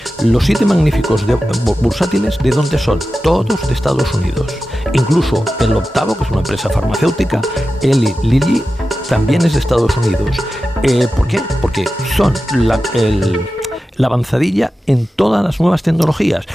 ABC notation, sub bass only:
X:1
M:4/4
L:1/16
Q:1/4=122
K:Am
V:1 name="Sub bass" clef=bass
z2 A,,, A,,, z2 A,,, G,,, z2 A,,, A,, z A,,, B,,, z | z2 A,,, A,,, z2 A,,, G,,, z2 A,,, A,, z A,,, B,,, z | z2 A,,, A,,, z2 A,,, G,,, z2 A,,, A,, z A,,, B,,, z | z2 A,,, A,,, z2 A,,, G,,, z2 A,,, A,, z A,,, B,,, z |
z2 A,,, A,,, z2 A,,, G,,, z2 A,,, A,, z A,,, B,,, z | z2 A,,, A,,, z2 A,,, G,,, z2 A,,, A,, z A,,, B,,, z | z2 A,,, A,,, z2 A,,, G,,, z2 A,,, A,, z4 |]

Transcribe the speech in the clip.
los siete magníficos de, bu- bursátiles, ¿de dónde son? Todos de Estados Unidos. Incluso el octavo, que es una empresa farmacéutica, Eli Lilly, también es de Estados Unidos. Eh, ¿Por qué? Porque son la, el- la avanzadilla en todas las nuevas tecnologías.